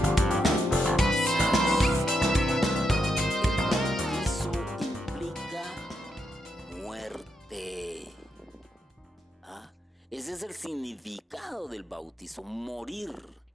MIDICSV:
0, 0, Header, 1, 6, 480
1, 0, Start_track
1, 0, Key_signature, 0, "major"
1, 0, Tempo, 545603
1, 871, Time_signature, 4, 2, 24, 8
1, 10660, End_track
2, 0, Start_track
2, 0, Title_t, "Horn section"
2, 0, Program_c, 0, 61
2, 0, Note_on_c, 0, 72, 85
2, 0, Note_on_c, 0, 74, 76
2, 0, Note_on_c, 0, 77, 89
2, 597, Note_off_c, 0, 77, 0
2, 598, Note_off_c, 0, 72, 0
2, 598, Note_off_c, 0, 74, 0
2, 873, Note_on_c, 0, 67, 84
2, 873, Note_on_c, 0, 76, 88
2, 876, Note_on_c, 0, 83, 91
2, 2283, Note_off_c, 0, 67, 0
2, 2283, Note_off_c, 0, 76, 0
2, 2285, Note_off_c, 0, 83, 0
2, 2552, Note_on_c, 0, 70, 81
2, 2552, Note_on_c, 0, 75, 88
2, 2553, Note_on_c, 0, 72, 80
2, 4198, Note_off_c, 0, 70, 0
2, 4198, Note_off_c, 0, 72, 0
2, 4198, Note_off_c, 0, 75, 0
2, 4468, Note_on_c, 0, 76, 83
2, 4470, Note_on_c, 0, 67, 79
2, 4471, Note_on_c, 0, 83, 79
2, 6116, Note_off_c, 0, 67, 0
2, 6116, Note_off_c, 0, 76, 0
2, 6117, Note_off_c, 0, 83, 0
2, 6394, Note_on_c, 0, 74, 77
2, 6395, Note_on_c, 0, 72, 75
2, 6395, Note_on_c, 0, 79, 89
2, 8277, Note_off_c, 0, 72, 0
2, 8277, Note_off_c, 0, 74, 0
2, 8277, Note_off_c, 0, 79, 0
2, 10660, End_track
3, 0, Start_track
3, 0, Title_t, "Lead electric guitar"
3, 0, Program_c, 1, 29
3, 882, Note_on_c, 1, 71, 85
3, 1114, Note_off_c, 1, 71, 0
3, 1117, Note_on_c, 1, 72, 94
3, 1603, Note_on_c, 1, 77, 97
3, 1608, Note_off_c, 1, 72, 0
3, 1666, Note_off_c, 1, 77, 0
3, 1835, Note_on_c, 1, 76, 100
3, 2552, Note_off_c, 1, 76, 0
3, 2556, Note_on_c, 1, 75, 82
3, 2796, Note_on_c, 1, 72, 90
3, 2800, Note_off_c, 1, 75, 0
3, 3275, Note_off_c, 1, 72, 0
3, 3279, Note_on_c, 1, 70, 78
3, 3721, Note_off_c, 1, 70, 0
3, 4716, Note_on_c, 1, 71, 78
3, 4937, Note_off_c, 1, 71, 0
3, 4963, Note_on_c, 1, 72, 93
3, 5348, Note_off_c, 1, 72, 0
3, 5383, Note_on_c, 1, 76, 72
3, 5437, Note_off_c, 1, 76, 0
3, 5447, Note_on_c, 1, 77, 92
3, 5662, Note_off_c, 1, 77, 0
3, 5687, Note_on_c, 1, 76, 104
3, 6155, Note_off_c, 1, 76, 0
3, 6158, Note_on_c, 1, 74, 87
3, 6601, Note_off_c, 1, 74, 0
3, 6642, Note_on_c, 1, 72, 81
3, 8041, Note_off_c, 1, 72, 0
3, 10660, End_track
4, 0, Start_track
4, 0, Title_t, "Tine electric piano"
4, 0, Program_c, 2, 4
4, 0, Control_c, 2, 64, 127
4, 0, Note_on_c, 2, 53, 74
4, 0, Note_on_c, 2, 60, 63
4, 0, Note_on_c, 2, 62, 64
4, 0, Note_on_c, 2, 67, 70
4, 0, Note_on_c, 2, 69, 65
4, 154, Note_off_c, 2, 53, 0
4, 156, Note_off_c, 2, 60, 0
4, 157, Note_off_c, 2, 62, 0
4, 159, Note_off_c, 2, 67, 0
4, 263, Note_on_c, 2, 53, 77
4, 267, Note_on_c, 2, 60, 67
4, 272, Note_on_c, 2, 62, 60
4, 273, Note_on_c, 2, 67, 82
4, 514, Note_off_c, 2, 53, 0
4, 516, Note_off_c, 2, 60, 0
4, 518, Note_off_c, 2, 62, 0
4, 519, Note_off_c, 2, 67, 0
4, 621, Note_on_c, 2, 53, 80
4, 626, Note_on_c, 2, 60, 78
4, 628, Note_on_c, 2, 62, 78
4, 634, Note_off_c, 2, 69, 0
4, 634, Note_on_c, 2, 69, 85
4, 791, Note_off_c, 2, 53, 0
4, 793, Note_off_c, 2, 60, 0
4, 794, Note_off_c, 2, 62, 0
4, 797, Note_off_c, 2, 69, 0
4, 863, Note_on_c, 2, 52, 72
4, 866, Note_on_c, 2, 60, 59
4, 870, Note_on_c, 2, 62, 57
4, 874, Note_on_c, 2, 71, 75
4, 880, Control_c, 2, 64, 0
4, 1051, Control_c, 2, 64, 127
4, 1114, Note_off_c, 2, 52, 0
4, 1115, Note_off_c, 2, 60, 0
4, 1117, Note_off_c, 2, 62, 0
4, 1119, Note_off_c, 2, 71, 0
4, 1221, Note_on_c, 2, 52, 65
4, 1226, Note_on_c, 2, 60, 59
4, 1229, Note_on_c, 2, 62, 54
4, 1233, Note_on_c, 2, 71, 68
4, 1390, Note_off_c, 2, 52, 0
4, 1393, Note_off_c, 2, 60, 0
4, 1394, Note_off_c, 2, 62, 0
4, 1396, Note_off_c, 2, 71, 0
4, 1459, Note_on_c, 2, 52, 69
4, 1465, Note_on_c, 2, 60, 59
4, 1469, Note_on_c, 2, 62, 53
4, 1472, Note_on_c, 2, 71, 72
4, 1712, Note_off_c, 2, 52, 0
4, 1715, Note_off_c, 2, 60, 0
4, 1717, Note_off_c, 2, 62, 0
4, 1718, Note_off_c, 2, 71, 0
4, 1822, Note_on_c, 2, 52, 69
4, 1825, Note_on_c, 2, 60, 63
4, 1828, Note_on_c, 2, 62, 68
4, 1832, Note_on_c, 2, 72, 75
4, 2073, Note_off_c, 2, 52, 0
4, 2075, Note_off_c, 2, 60, 0
4, 2076, Note_off_c, 2, 62, 0
4, 2078, Note_off_c, 2, 72, 0
4, 2187, Note_on_c, 2, 52, 71
4, 2190, Note_on_c, 2, 60, 55
4, 2193, Note_on_c, 2, 62, 63
4, 2197, Note_on_c, 2, 71, 66
4, 2436, Note_off_c, 2, 52, 0
4, 2437, Note_off_c, 2, 60, 0
4, 2439, Note_off_c, 2, 62, 0
4, 2441, Note_off_c, 2, 71, 0
4, 2546, Note_on_c, 2, 55, 73
4, 2547, Note_on_c, 2, 60, 68
4, 2553, Note_on_c, 2, 65, 63
4, 2555, Note_on_c, 2, 70, 81
4, 2562, Control_c, 2, 64, 0
4, 2699, Control_c, 2, 64, 127
4, 3029, Note_off_c, 2, 55, 0
4, 3029, Note_off_c, 2, 60, 0
4, 3032, Note_off_c, 2, 65, 0
4, 3033, Note_off_c, 2, 70, 0
4, 3142, Note_on_c, 2, 55, 54
4, 3148, Note_on_c, 2, 60, 50
4, 3150, Note_on_c, 2, 65, 59
4, 3154, Note_on_c, 2, 70, 71
4, 3311, Note_off_c, 2, 55, 0
4, 3314, Note_off_c, 2, 60, 0
4, 3315, Note_off_c, 2, 65, 0
4, 3317, Note_off_c, 2, 70, 0
4, 3379, Note_on_c, 2, 55, 66
4, 3383, Note_on_c, 2, 60, 60
4, 3386, Note_on_c, 2, 65, 64
4, 3388, Note_on_c, 2, 70, 75
4, 3632, Note_off_c, 2, 55, 0
4, 3633, Note_off_c, 2, 60, 0
4, 3635, Note_off_c, 2, 65, 0
4, 3636, Note_off_c, 2, 70, 0
4, 3740, Note_on_c, 2, 55, 64
4, 3743, Note_on_c, 2, 60, 62
4, 3747, Note_on_c, 2, 65, 68
4, 3751, Note_on_c, 2, 70, 86
4, 3992, Note_off_c, 2, 55, 0
4, 3993, Note_off_c, 2, 60, 0
4, 3996, Note_off_c, 2, 65, 0
4, 3998, Note_off_c, 2, 70, 0
4, 4104, Note_on_c, 2, 55, 79
4, 4108, Note_on_c, 2, 60, 62
4, 4111, Note_on_c, 2, 65, 67
4, 4116, Note_on_c, 2, 67, 85
4, 4354, Note_off_c, 2, 55, 0
4, 4356, Note_off_c, 2, 60, 0
4, 4358, Note_off_c, 2, 65, 0
4, 4360, Note_off_c, 2, 67, 0
4, 4461, Note_on_c, 2, 52, 89
4, 4465, Note_on_c, 2, 60, 78
4, 4470, Note_on_c, 2, 62, 83
4, 4473, Note_on_c, 2, 71, 100
4, 4481, Control_c, 2, 64, 0
4, 4634, Control_c, 2, 64, 127
4, 4946, Note_off_c, 2, 52, 0
4, 4948, Note_off_c, 2, 60, 0
4, 4950, Note_off_c, 2, 62, 0
4, 4952, Note_off_c, 2, 71, 0
4, 5067, Note_on_c, 2, 52, 62
4, 5069, Note_on_c, 2, 60, 63
4, 5074, Note_on_c, 2, 62, 59
4, 5075, Note_on_c, 2, 71, 69
4, 5233, Note_off_c, 2, 52, 0
4, 5234, Note_off_c, 2, 60, 0
4, 5237, Note_off_c, 2, 62, 0
4, 5237, Note_off_c, 2, 71, 0
4, 5305, Note_on_c, 2, 52, 64
4, 5309, Note_on_c, 2, 60, 57
4, 5312, Note_on_c, 2, 62, 60
4, 5315, Note_on_c, 2, 71, 67
4, 5554, Note_off_c, 2, 52, 0
4, 5557, Note_off_c, 2, 60, 0
4, 5558, Note_off_c, 2, 62, 0
4, 5559, Note_off_c, 2, 71, 0
4, 5668, Note_on_c, 2, 52, 65
4, 5672, Note_on_c, 2, 60, 66
4, 5673, Note_on_c, 2, 62, 70
4, 5679, Note_on_c, 2, 71, 75
4, 5916, Note_off_c, 2, 52, 0
4, 5918, Note_off_c, 2, 60, 0
4, 5919, Note_off_c, 2, 62, 0
4, 5922, Note_off_c, 2, 71, 0
4, 6023, Note_on_c, 2, 52, 60
4, 6030, Note_on_c, 2, 60, 62
4, 6033, Note_on_c, 2, 62, 56
4, 6037, Note_on_c, 2, 64, 72
4, 6273, Note_off_c, 2, 52, 0
4, 6277, Note_off_c, 2, 60, 0
4, 6278, Note_off_c, 2, 62, 0
4, 6281, Note_off_c, 2, 64, 0
4, 6383, Note_on_c, 2, 53, 71
4, 6387, Note_on_c, 2, 60, 68
4, 6392, Note_on_c, 2, 62, 73
4, 6395, Note_on_c, 2, 67, 77
4, 6400, Control_c, 2, 64, 0
4, 6574, Control_c, 2, 64, 127
4, 6867, Note_off_c, 2, 53, 0
4, 6868, Note_off_c, 2, 60, 0
4, 6871, Note_off_c, 2, 62, 0
4, 6873, Note_off_c, 2, 67, 0
4, 6989, Note_on_c, 2, 53, 61
4, 6993, Note_on_c, 2, 60, 56
4, 6996, Note_on_c, 2, 62, 58
4, 7000, Note_on_c, 2, 67, 73
4, 7154, Note_off_c, 2, 53, 0
4, 7156, Note_off_c, 2, 60, 0
4, 7157, Note_off_c, 2, 62, 0
4, 7160, Note_off_c, 2, 67, 0
4, 7228, Note_on_c, 2, 53, 70
4, 7231, Note_on_c, 2, 60, 70
4, 7235, Note_on_c, 2, 62, 61
4, 7239, Note_on_c, 2, 67, 80
4, 7476, Note_off_c, 2, 53, 0
4, 7478, Note_off_c, 2, 60, 0
4, 7479, Note_off_c, 2, 62, 0
4, 7481, Note_off_c, 2, 67, 0
4, 7584, Note_on_c, 2, 53, 77
4, 7587, Note_on_c, 2, 60, 81
4, 7594, Note_on_c, 2, 62, 75
4, 7595, Note_on_c, 2, 67, 100
4, 7834, Note_off_c, 2, 53, 0
4, 7836, Note_off_c, 2, 60, 0
4, 7839, Note_off_c, 2, 62, 0
4, 7839, Note_off_c, 2, 67, 0
4, 7951, Note_on_c, 2, 53, 81
4, 7952, Note_on_c, 2, 60, 61
4, 7956, Note_on_c, 2, 62, 70
4, 7960, Note_on_c, 2, 69, 82
4, 8197, Note_off_c, 2, 53, 0
4, 8198, Note_off_c, 2, 60, 0
4, 8200, Note_off_c, 2, 62, 0
4, 8202, Note_off_c, 2, 69, 0
4, 8305, Note_on_c, 2, 53, 80
4, 8310, Note_on_c, 2, 60, 83
4, 8312, Note_on_c, 2, 62, 77
4, 8315, Note_on_c, 2, 67, 80
4, 8472, Note_off_c, 2, 53, 0
4, 8474, Note_off_c, 2, 60, 0
4, 8476, Note_off_c, 2, 62, 0
4, 8477, Note_off_c, 2, 67, 0
4, 8560, Control_c, 2, 64, 0
4, 10660, End_track
5, 0, Start_track
5, 0, Title_t, "Slap bass"
5, 0, Program_c, 3, 36
5, 28, Note_on_c, 3, 31, 86
5, 119, Note_off_c, 3, 31, 0
5, 153, Note_on_c, 3, 43, 92
5, 331, Note_off_c, 3, 43, 0
5, 392, Note_on_c, 3, 38, 86
5, 481, Note_off_c, 3, 38, 0
5, 631, Note_on_c, 3, 29, 75
5, 747, Note_off_c, 3, 29, 0
5, 747, Note_on_c, 3, 31, 87
5, 838, Note_off_c, 3, 31, 0
5, 870, Note_on_c, 3, 36, 94
5, 960, Note_off_c, 3, 36, 0
5, 1226, Note_on_c, 3, 33, 74
5, 1318, Note_off_c, 3, 33, 0
5, 1347, Note_on_c, 3, 35, 87
5, 1528, Note_off_c, 3, 35, 0
5, 1588, Note_on_c, 3, 36, 74
5, 1768, Note_off_c, 3, 36, 0
5, 1947, Note_on_c, 3, 36, 98
5, 2038, Note_off_c, 3, 36, 0
5, 2071, Note_on_c, 3, 48, 95
5, 2250, Note_off_c, 3, 48, 0
5, 2310, Note_on_c, 3, 36, 78
5, 2490, Note_off_c, 3, 36, 0
5, 2550, Note_on_c, 3, 32, 89
5, 2730, Note_off_c, 3, 32, 0
5, 2788, Note_on_c, 3, 32, 73
5, 2879, Note_off_c, 3, 32, 0
5, 3147, Note_on_c, 3, 34, 74
5, 3238, Note_off_c, 3, 34, 0
5, 3268, Note_on_c, 3, 36, 83
5, 3449, Note_off_c, 3, 36, 0
5, 3508, Note_on_c, 3, 39, 72
5, 3688, Note_off_c, 3, 39, 0
5, 3866, Note_on_c, 3, 32, 82
5, 3958, Note_off_c, 3, 32, 0
5, 3991, Note_on_c, 3, 44, 91
5, 4170, Note_off_c, 3, 44, 0
5, 4348, Note_on_c, 3, 43, 71
5, 4439, Note_off_c, 3, 43, 0
5, 4472, Note_on_c, 3, 36, 95
5, 4561, Note_off_c, 3, 36, 0
5, 4588, Note_on_c, 3, 31, 84
5, 4679, Note_off_c, 3, 31, 0
5, 4709, Note_on_c, 3, 36, 83
5, 4799, Note_off_c, 3, 36, 0
5, 5073, Note_on_c, 3, 33, 82
5, 5162, Note_off_c, 3, 33, 0
5, 5190, Note_on_c, 3, 35, 81
5, 5369, Note_off_c, 3, 35, 0
5, 5429, Note_on_c, 3, 36, 80
5, 5609, Note_off_c, 3, 36, 0
5, 5793, Note_on_c, 3, 36, 70
5, 5881, Note_off_c, 3, 36, 0
5, 5913, Note_on_c, 3, 48, 107
5, 6091, Note_off_c, 3, 48, 0
5, 6156, Note_on_c, 3, 36, 87
5, 6333, Note_off_c, 3, 36, 0
5, 6389, Note_on_c, 3, 31, 83
5, 6569, Note_off_c, 3, 31, 0
5, 6634, Note_on_c, 3, 31, 87
5, 6722, Note_off_c, 3, 31, 0
5, 6995, Note_on_c, 3, 35, 82
5, 7083, Note_off_c, 3, 35, 0
5, 7115, Note_on_c, 3, 36, 77
5, 7293, Note_off_c, 3, 36, 0
5, 7353, Note_on_c, 3, 43, 84
5, 7531, Note_off_c, 3, 43, 0
5, 7590, Note_on_c, 3, 43, 95
5, 7680, Note_off_c, 3, 43, 0
5, 7711, Note_on_c, 3, 40, 76
5, 7800, Note_off_c, 3, 40, 0
5, 7954, Note_on_c, 3, 38, 80
5, 8042, Note_off_c, 3, 38, 0
5, 8196, Note_on_c, 3, 43, 84
5, 8283, Note_off_c, 3, 43, 0
5, 8434, Note_on_c, 3, 38, 84
5, 8522, Note_off_c, 3, 38, 0
5, 10660, End_track
6, 0, Start_track
6, 0, Title_t, "Drums"
6, 36, Note_on_c, 9, 42, 49
6, 124, Note_off_c, 9, 42, 0
6, 152, Note_on_c, 9, 42, 67
6, 154, Note_on_c, 9, 36, 90
6, 240, Note_off_c, 9, 42, 0
6, 242, Note_off_c, 9, 36, 0
6, 270, Note_on_c, 9, 42, 42
6, 358, Note_off_c, 9, 42, 0
6, 394, Note_on_c, 9, 38, 89
6, 482, Note_off_c, 9, 38, 0
6, 509, Note_on_c, 9, 42, 53
6, 597, Note_off_c, 9, 42, 0
6, 633, Note_on_c, 9, 46, 65
6, 721, Note_off_c, 9, 46, 0
6, 753, Note_on_c, 9, 42, 53
6, 841, Note_off_c, 9, 42, 0
6, 867, Note_on_c, 9, 42, 96
6, 870, Note_on_c, 9, 36, 97
6, 955, Note_off_c, 9, 42, 0
6, 958, Note_off_c, 9, 36, 0
6, 988, Note_on_c, 9, 42, 40
6, 1076, Note_off_c, 9, 42, 0
6, 1107, Note_on_c, 9, 42, 58
6, 1195, Note_off_c, 9, 42, 0
6, 1227, Note_on_c, 9, 42, 53
6, 1315, Note_off_c, 9, 42, 0
6, 1350, Note_on_c, 9, 38, 87
6, 1438, Note_off_c, 9, 38, 0
6, 1470, Note_on_c, 9, 42, 51
6, 1558, Note_off_c, 9, 42, 0
6, 1586, Note_on_c, 9, 42, 75
6, 1588, Note_on_c, 9, 36, 88
6, 1674, Note_off_c, 9, 42, 0
6, 1676, Note_off_c, 9, 36, 0
6, 1713, Note_on_c, 9, 42, 48
6, 1801, Note_off_c, 9, 42, 0
6, 1829, Note_on_c, 9, 42, 97
6, 1917, Note_off_c, 9, 42, 0
6, 1951, Note_on_c, 9, 42, 46
6, 1954, Note_on_c, 9, 38, 34
6, 2039, Note_off_c, 9, 42, 0
6, 2042, Note_off_c, 9, 38, 0
6, 2066, Note_on_c, 9, 42, 64
6, 2071, Note_on_c, 9, 36, 86
6, 2154, Note_off_c, 9, 42, 0
6, 2159, Note_off_c, 9, 36, 0
6, 2186, Note_on_c, 9, 42, 42
6, 2274, Note_off_c, 9, 42, 0
6, 2311, Note_on_c, 9, 38, 106
6, 2399, Note_off_c, 9, 38, 0
6, 2428, Note_on_c, 9, 42, 45
6, 2516, Note_off_c, 9, 42, 0
6, 2549, Note_on_c, 9, 36, 88
6, 2550, Note_on_c, 9, 42, 61
6, 2637, Note_off_c, 9, 36, 0
6, 2638, Note_off_c, 9, 42, 0
6, 2670, Note_on_c, 9, 42, 50
6, 2758, Note_off_c, 9, 42, 0
6, 2785, Note_on_c, 9, 42, 86
6, 2873, Note_off_c, 9, 42, 0
6, 2907, Note_on_c, 9, 42, 39
6, 2995, Note_off_c, 9, 42, 0
6, 3024, Note_on_c, 9, 42, 59
6, 3029, Note_on_c, 9, 36, 101
6, 3112, Note_off_c, 9, 42, 0
6, 3117, Note_off_c, 9, 36, 0
6, 3145, Note_on_c, 9, 42, 51
6, 3233, Note_off_c, 9, 42, 0
6, 3269, Note_on_c, 9, 38, 95
6, 3357, Note_off_c, 9, 38, 0
6, 3390, Note_on_c, 9, 42, 49
6, 3478, Note_off_c, 9, 42, 0
6, 3508, Note_on_c, 9, 42, 70
6, 3596, Note_off_c, 9, 42, 0
6, 3634, Note_on_c, 9, 42, 45
6, 3722, Note_off_c, 9, 42, 0
6, 3749, Note_on_c, 9, 36, 89
6, 3752, Note_on_c, 9, 42, 92
6, 3837, Note_off_c, 9, 36, 0
6, 3840, Note_off_c, 9, 42, 0
6, 3872, Note_on_c, 9, 42, 50
6, 3960, Note_off_c, 9, 42, 0
6, 3987, Note_on_c, 9, 42, 67
6, 3991, Note_on_c, 9, 36, 92
6, 4075, Note_off_c, 9, 42, 0
6, 4079, Note_off_c, 9, 36, 0
6, 4108, Note_on_c, 9, 42, 43
6, 4196, Note_off_c, 9, 42, 0
6, 4235, Note_on_c, 9, 38, 94
6, 4323, Note_off_c, 9, 38, 0
6, 4352, Note_on_c, 9, 42, 50
6, 4440, Note_off_c, 9, 42, 0
6, 4471, Note_on_c, 9, 36, 88
6, 4474, Note_on_c, 9, 42, 73
6, 4559, Note_off_c, 9, 36, 0
6, 4562, Note_off_c, 9, 42, 0
6, 4594, Note_on_c, 9, 42, 49
6, 4682, Note_off_c, 9, 42, 0
6, 4712, Note_on_c, 9, 42, 88
6, 4800, Note_off_c, 9, 42, 0
6, 4832, Note_on_c, 9, 42, 40
6, 4920, Note_off_c, 9, 42, 0
6, 4952, Note_on_c, 9, 42, 63
6, 5040, Note_off_c, 9, 42, 0
6, 5073, Note_on_c, 9, 42, 47
6, 5161, Note_off_c, 9, 42, 0
6, 5194, Note_on_c, 9, 38, 96
6, 5282, Note_off_c, 9, 38, 0
6, 5316, Note_on_c, 9, 42, 45
6, 5404, Note_off_c, 9, 42, 0
6, 5430, Note_on_c, 9, 36, 88
6, 5431, Note_on_c, 9, 42, 66
6, 5518, Note_off_c, 9, 36, 0
6, 5519, Note_off_c, 9, 42, 0
6, 5558, Note_on_c, 9, 42, 45
6, 5646, Note_off_c, 9, 42, 0
6, 5675, Note_on_c, 9, 42, 96
6, 5763, Note_off_c, 9, 42, 0
6, 5797, Note_on_c, 9, 42, 41
6, 5885, Note_off_c, 9, 42, 0
6, 5911, Note_on_c, 9, 42, 68
6, 5913, Note_on_c, 9, 36, 77
6, 5999, Note_off_c, 9, 42, 0
6, 6001, Note_off_c, 9, 36, 0
6, 6029, Note_on_c, 9, 42, 43
6, 6117, Note_off_c, 9, 42, 0
6, 6152, Note_on_c, 9, 38, 99
6, 6240, Note_off_c, 9, 38, 0
6, 6268, Note_on_c, 9, 42, 47
6, 6356, Note_off_c, 9, 42, 0
6, 6391, Note_on_c, 9, 36, 103
6, 6391, Note_on_c, 9, 42, 61
6, 6479, Note_off_c, 9, 36, 0
6, 6479, Note_off_c, 9, 42, 0
6, 6513, Note_on_c, 9, 42, 48
6, 6601, Note_off_c, 9, 42, 0
6, 6630, Note_on_c, 9, 42, 86
6, 6718, Note_off_c, 9, 42, 0
6, 6753, Note_on_c, 9, 42, 38
6, 6841, Note_off_c, 9, 42, 0
6, 6869, Note_on_c, 9, 42, 69
6, 6872, Note_on_c, 9, 36, 91
6, 6957, Note_off_c, 9, 42, 0
6, 6960, Note_off_c, 9, 36, 0
6, 6992, Note_on_c, 9, 42, 54
6, 7080, Note_off_c, 9, 42, 0
6, 7115, Note_on_c, 9, 38, 98
6, 7203, Note_off_c, 9, 38, 0
6, 7236, Note_on_c, 9, 42, 46
6, 7324, Note_off_c, 9, 42, 0
6, 7350, Note_on_c, 9, 42, 75
6, 7438, Note_off_c, 9, 42, 0
6, 7476, Note_on_c, 9, 38, 31
6, 7478, Note_on_c, 9, 42, 47
6, 7564, Note_off_c, 9, 38, 0
6, 7566, Note_off_c, 9, 42, 0
6, 7591, Note_on_c, 9, 36, 89
6, 7594, Note_on_c, 9, 42, 101
6, 7679, Note_off_c, 9, 36, 0
6, 7682, Note_off_c, 9, 42, 0
6, 7714, Note_on_c, 9, 42, 52
6, 7802, Note_off_c, 9, 42, 0
6, 7829, Note_on_c, 9, 42, 69
6, 7833, Note_on_c, 9, 36, 89
6, 7917, Note_off_c, 9, 42, 0
6, 7921, Note_off_c, 9, 36, 0
6, 7950, Note_on_c, 9, 42, 41
6, 8038, Note_off_c, 9, 42, 0
6, 8075, Note_on_c, 9, 38, 104
6, 8163, Note_off_c, 9, 38, 0
6, 8191, Note_on_c, 9, 42, 47
6, 8279, Note_off_c, 9, 42, 0
6, 8314, Note_on_c, 9, 46, 62
6, 8402, Note_off_c, 9, 46, 0
6, 8436, Note_on_c, 9, 42, 47
6, 8524, Note_off_c, 9, 42, 0
6, 10660, End_track
0, 0, End_of_file